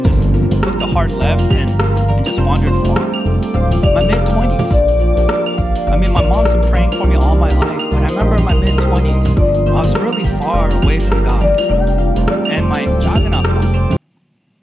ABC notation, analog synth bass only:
X:1
M:4/4
L:1/16
Q:"Swing 16ths" 1/4=103
K:Gm
V:1 name="Analog synth bass" clef=bass
G,,,3 G,,, z2 G,,, z F,,,2 G,,,4- G,,, z | F,,,3 F,,, z2 F,,, z D,,,2 F,,,4- F,,, z | B,,,3 B,,, z2 B,,, z G,,,2 B,,,4- B,,, z | C,,3 C,, z2 C,, z B,,,2 C,,3 C,,3 |
G,,,3 G,,, z2 G,,, z F,,,2 G,,,4- G,,, z | F,,,3 F,,, z2 F,,, z D,,,2 F,,,4- F,,, z |]